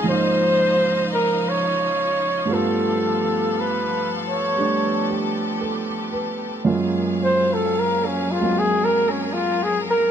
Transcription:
Already playing: C#2 G#2 F3 G#3 D#4 F4 D#5 F5
0.04 G#2 F3 A#3 C#4 D#4
0.09 C5
1.14 A#4
1.49 C#5
2.46 G2 G3 A3
2.50 B3 F4 A4
3.60 B4
4.29 C#5
4.57 G3 A3 D4 G4
5.10 G4
5.61 A4
6.12 B4
6.65 F#2 F#3 G#3 A#3 F4 G#4 F5
7.24 C5
7.54 A4
7.79 A#4
8.06 C#4
8.31 F4
8.39 G#3 A#3 C4 F#4
8.59 G#4
8.78 A#4
8.85 A#4
9.10 C#4
9.33 F4
9.63 G#4
9.90 A#4

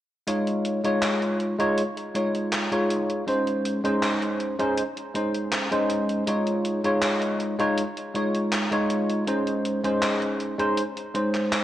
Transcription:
0.27 G#3 D#4 F4 C#5, closed hi-hat
0.47 closed hi-hat
0.65 closed hi-hat
0.84 G#3 D#4 F4 C#5, closed hi-hat
1.02 clap, closed hi-hat
1.22 closed hi-hat
1.40 closed hi-hat
1.59 G#3 D#4 F4 C#5, closed hi-hat
1.78 closed hi-hat
1.97 closed hi-hat
2.14 G#3 D#4 F4 C#5, closed hi-hat
2.35 closed hi-hat
2.52 clap, closed hi-hat
2.71 G#3 D#4 F4 C#5, closed hi-hat
2.90 closed hi-hat
3.10 closed hi-hat
3.27 G#3 C#4 D#4 C5, closed hi-hat
3.47 closed hi-hat
3.65 closed hi-hat
3.84 G#3 C#4 D#4 C5, closed hi-hat
4.03 clap, closed hi-hat
4.22 closed hi-hat
4.40 closed hi-hat
4.59 G#3 C#4 D#4 C5, closed hi-hat
4.78 closed hi-hat
4.97 closed hi-hat
5.14 G#3 C#4 D#4 C5, closed hi-hat
5.35 closed hi-hat
5.52 clap, closed hi-hat
5.71 G#3 C#4 D#4 C5, closed hi-hat
5.90 closed hi-hat
6.09 closed hi-hat
6.27 G#3 D#4 F4 C#5, closed hi-hat
6.47 closed hi-hat
6.65 closed hi-hat
6.84 G#3 D#4 F4 C#5, closed hi-hat
7.02 clap, closed hi-hat
7.22 closed hi-hat
7.40 closed hi-hat
7.59 G#3 D#4 F4 C#5, closed hi-hat
7.78 closed hi-hat
7.97 closed hi-hat
8.14 G#3 D#4 F4 C#5, closed hi-hat
8.34 closed hi-hat
8.52 clap, closed hi-hat
8.71 G#3 D#4 F4 C#5, closed hi-hat
8.90 closed hi-hat
9.09 closed hi-hat
9.27 G#3 C#4 D#4 C5, closed hi-hat
9.47 closed hi-hat
9.65 closed hi-hat
9.84 G#3 C#4 D#4 C5, closed hi-hat
10.03 clap, closed hi-hat
10.22 closed hi-hat
10.40 closed hi-hat
10.59 G#3 C#4 D#4 C5, closed hi-hat
10.78 closed hi-hat
10.97 closed hi-hat
11.14 G#3 C#4 D#4 C5, closed hi-hat
11.35 clap, closed hi-hat
11.53 clap, closed hi-hat

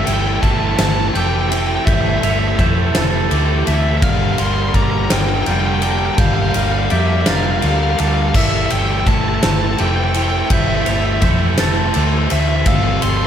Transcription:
Already playing: G3 G4 C5 E5 A5 E6
0.01 E5
0.06 G1 A2 E3 A3 C4 E4 A4 G5, ride
0.14 G5
0.22 G5
0.27 G5
0.36 G5
0.41 G1 A2 E3 A3 C4 E4 A4 E5 A5, kick, ride
0.51 A5
0.59 A5
0.67 A5
0.77 G1 A2 E3 A3 C4 E4 A4 A5, snare, ride
0.84 A5
0.92 A5
1.00 A5
1.08 A5
1.13 F1 A2 E3 A3 C4 E4 G4 A4 G5 G6, ride
1.20 G5
1.27 G5
1.34 G5
1.42 G5
1.49 A2 E3 A3 C4 E4 A4 G5, ride
1.57 G5
1.67 G5
1.75 G5
1.86 G1 A2 E3 G3 A3 C4 E4 A4 E5 G6, kick, ride
1.94 E5
2.01 E5
2.09 E5
2.18 E5
2.22 G1 A2 E3 A3 C4 E4 A4 E5 F7, ride
2.31 E5
2.39 E5
2.48 E5
2.56 F2 A2 E3 A3 C4 E5, kick, ride
2.60 E4 A4 G6
2.95 F1 A2 E3 A3 C4 E4 A4 A6, snare, ride
3.30 D2 A2 E3 A3 C4 E4 G4 A4, ride
3.67 D2 A2 E3 A3 C4 E4 A4 E5, ride
3.74 E5
3.82 E5
3.89 E5
3.97 E5
4.02 G1 G2 D3 G3 A#3 D4 F4 A#4 D5 F5 A#5 F6, kick, ride
4.10 F5
4.18 F5
4.25 F5
4.33 F5
4.38 G1 G2 D3 G3 A#3 D4 A#4 C6, ride
4.46 C6
4.54 C6
4.62 C6
4.69 C6
4.74 G1 G2 D3 G3 A#3 D4 A#4 D5 A#5, kick, ride
4.83 A#5
4.90 A#5
4.98 A#5
5.05 A#5
5.10 G1 G2 D3 G3 A#3 D4 A#4 G5, snare, ride
5.20 G5
5.28 G5
5.35 G5
5.42 G2 G5
5.46 F1 D3 G3 A#3 D4 F4 A#4 G6, ride
5.51 G5
5.60 G5
5.67 G5
5.74 G5
5.82 G2 D3 G3 A#3 D4 A#4 G5, ride
5.91 G5
5.98 G5
6.06 G5
6.14 G1 G5, kick, ride
6.18 G2 D3 G3 A#3 D4 A#4 F5 G6
6.27 F5
6.34 F5
6.42 F5
6.49 F5
6.54 G1 G2 D3 G3 A#3 D4 A#4 F5 F6, ride
6.63 F5
6.72 F5
6.79 F5
6.85 F5
6.90 F2 G2 D3 G3 A#3 D4 A#4 D5 E5 G6, ride
6.99 E5
7.07 E5
7.13 E5
7.21 E5
7.26 F1 G2 D3 G3 A#3 D4 A#4 F5 A6, snare, ride
7.35 F5
7.43 F5
7.51 F5
7.58 F4 F5, ride
7.63 D2 G2 D3 G3 A#3 D4 A#4 F5
7.76 F5
7.83 F5
7.91 F5
7.98 D2 G2 D3 G3 A#3 D4 A#4 F5, ride
8.08 F5
8.14 F5
8.23 F5
8.29 F5
8.34 G1 A2 E3 G3 A3 C4 E4 A4 C5 E5 G5 C6 E6, kick, crash
8.43 E5
8.51 E5
8.57 E5
8.66 E5
8.70 G1 A2 E3 A3 C4 E4 A4 G5, ride
8.79 G5
8.86 G5
8.93 G5
9.00 G5
9.07 G1 A2 E3 A3 C4 E4 A4 E5 A5, kick, ride
9.15 A5
9.21 A5
9.29 A5
9.35 A5
9.43 G1 A2 E3 A3 C4 E4 A4 A5, snare, ride
9.51 A5
9.59 A5
9.65 A5
9.73 A5
9.78 F1 A2 E3 A3 C4 E4 G4 A4 G5 G6, ride
9.87 G5
9.96 G5
10.04 G5
10.14 A2 E3 A3 C4 E4 A4 G5, ride
10.23 G5
10.31 G5
10.38 G5
10.46 A2 G5, ride
10.50 G1 E3 G3 A3 C4 E4 A4 E5 G6, kick
10.61 E5
10.68 E5
10.75 E5
10.82 E5, ride
10.86 G1 A2 E3 A3 C4 E4 A4 F7
10.91 E5
10.99 E5
11.06 E5
11.14 E5
11.22 F2 A2 E3 A3 C4 E4 A4 E5 G6, kick, ride
11.58 F1 A2 E3 A3 C4 E4 A4 A6, snare, ride
11.94 D2 A2 E3 A3 C4 E4 G4 A4, ride
12.30 D2 A2 E3 A3 C4 E4 A4 E5, ride
12.40 E5
12.49 E5
12.56 E5
12.66 G1 F2 C3 F3 G3 A3 C4 F4 A4 F5 C6 E6, kick, ride
12.76 F5
12.84 F5
12.93 F5
13.02 G1 F2 C3 F3 A3 C4 F4 A4 C6, ride
13.10 C6
13.17 C6

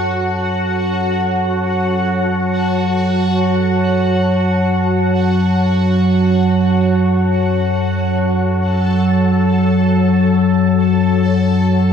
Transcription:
Already playing: F#2 F#3 F#4 C#5 F#5 A5
8.61 A4 A5

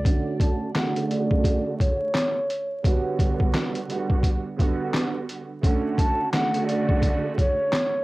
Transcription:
0.05 D3 A3 C#4 F#4, kick, closed hi-hat
0.39 A5, kick, closed hi-hat
0.74 C#3 D3 A3 F#4 F#5, snare, clap, closed hi-hat
0.96 closed hi-hat
1.09 D5, closed hi-hat
1.31 kick
1.44 kick, closed hi-hat
1.79 C#5, kick, closed hi-hat
2.15 snare, clap, closed hi-hat
2.50 closed hi-hat
2.84 D3 G3 B3 F#4, kick, closed hi-hat
3.19 kick, closed hi-hat
3.40 kick
3.54 snare, clap, closed hi-hat
3.75 closed hi-hat
3.89 D3 G3 B3 F#4, closed hi-hat
4.10 kick
4.23 kick, closed hi-hat
4.57 D3 G3 B3 F#4, kick, closed hi-hat
4.94 snare, clap, closed hi-hat
5.29 closed hi-hat
5.63 D3 A3 C#4 F#4, kick, closed hi-hat
5.97 A5, kick, closed hi-hat
6.32 C#3 D3 A3 F#4 F#5, snare, clap, closed hi-hat
6.54 closed hi-hat
6.67 D5, closed hi-hat
6.89 kick
7.02 kick, closed hi-hat
7.38 C#5, kick, closed hi-hat
7.73 snare, clap, closed hi-hat

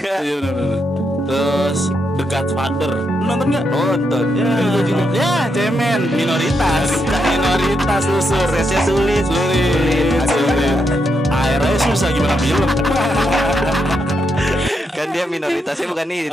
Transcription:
0.42 F#2 F#3 C#4 A4 C#5
0.61 C#3 F#4
0.80 A5
0.99 A3 C#4
1.18 C#4 F#4
1.37 A3 A5
1.56 F#3
1.75 C#3 F#4
1.94 F#2 A5
2.13 C#3
2.32 F#4
2.51 A3 A5
2.70 C#4
2.89 A3 F#4
3.08 F#3 A5
3.27 C#3 C#4
3.46 B2 F#3 B3 D4 B4
3.65 D3 B4
3.84 D5
4.03 B3 D4
4.22 B4 C#5
4.41 B3 D5
4.60 F#3
4.79 D3 B4
4.98 B2 D5
5.18 D3
5.36 B4
5.55 B3 D5
5.74 C#3, reverse cymbal
5.93 B3 B4
6.12 F#3 D5
6.31 D3 D4
6.49 F#1 F#2 C#4 A4 C#5 F#5 C#6, closed hi-hat, crash, impact
6.69 F#1 C#3 F#4, closed hi-hat
6.88 A5, closed hi-hat
7.07 F#1 A3 C#4, closed hi-hat
7.16 closed hi-hat
7.25 C#4 F#4, clap, closed hi-hat
7.45 F#1 A3 A5, closed hi-hat
7.54 cross-stick
7.64 F#3, closed hi-hat
7.83 C#2 C#3 F#4, closed hi-hat
8.01 F#2 A5, closed hi-hat
8.21 C#3, closed hi-hat
8.30 F#1
8.40 F#4, closed hi-hat
8.59 F#1 A3 A5, closed hi-hat
8.68 closed hi-hat
8.77 F#2 C#4, clap, closed hi-hat
8.87 F#1, cross-stick
8.97 F#1 A3 F#4, closed hi-hat
9.16 A1 F#3 A5, closed hi-hat
9.35 C#3 C#4, open hi-hat
9.54 B1 B2 D4 B4, closed hi-hat
9.72 A1 D3 B4, closed hi-hat
9.92 D5, closed hi-hat
10.10 B1 B3 D4, closed hi-hat
10.20 closed hi-hat
10.29 B4 C#5, clap, closed hi-hat
10.49 B1 B3 D5, closed hi-hat
10.58 cross-stick
10.67 F#3, closed hi-hat
10.87 D3 B4, closed hi-hat
11.06 B2 D5, closed hi-hat
11.25 B1 D3, closed hi-hat
11.34 B1
11.44 B4, closed hi-hat
11.62 B1 B3 D5, cross-stick, closed hi-hat
11.82 C#3, clap, closed hi-hat
11.86 closed hi-hat
11.91 B2, cross-stick, closed hi-hat
11.96 closed hi-hat
12.00 B1 B3 B4, closed hi-hat
12.20 D2 F#3 D5, closed hi-hat
12.29 clap, closed hi-hat
12.39 D3 D4, open hi-hat
12.57 F#1 F#2 C#4 A4 C#5 F#5, closed hi-hat
12.77 F#1 C#3 F#4, closed hi-hat
12.96 A5, closed hi-hat
13.14 F#1 A3 C#4, closed hi-hat
13.24 closed hi-hat
13.33 C#4 F#4, clap, closed hi-hat
13.52 F#1 A3 A5, closed hi-hat
13.62 cross-stick
13.71 F#3, closed hi-hat
13.91 C#2 C#3 F#4, closed hi-hat
14.09 F#2 A5, closed hi-hat
14.28 C#3, closed hi-hat
14.38 F#1
14.47 F#4, closed hi-hat

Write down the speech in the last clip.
Iya bener bener. Terus The Godfather. Lu nonton nggak? Nonton. Ya, gue juga. Ya, cemen, minoritas. minoritas lusur. Aksesnya sulit. Sulit, aksesnya. sulit. Akhirnya susah gimana film. kan dia minoritasnya bukan itu.